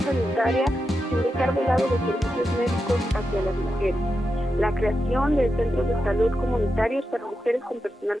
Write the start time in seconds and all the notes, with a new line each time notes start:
0.00 C4 D#4 G4, snare
0.11 F2
0.22 F2 C4 D#4 G4
0.44 F2 C4 D#4 G4
0.67 F2 C4 D#4 G4, kick
0.89 F2 C4 D#4 G4, snare
1.11 F2 C4 D#4 G4
1.33 F2 A#3 C#4 F4
1.45 F2
1.56 A#3 C#4 F4
1.67 F2
1.78 A#3 C#4 F4, snare
1.89 F2
2.00 F2 A#3 C#4 F4
2.22 F2 A#3 C#4 F4, kick, snare
2.44 F2 A#3 C#4 F4, snare
2.66 F2 A#3 C#4 G4, snare
2.77 snare
2.88 F2 A#3 C#4 G#4, snare
3.00 snare
3.11 F1 G#3 C4 F4, kick, ride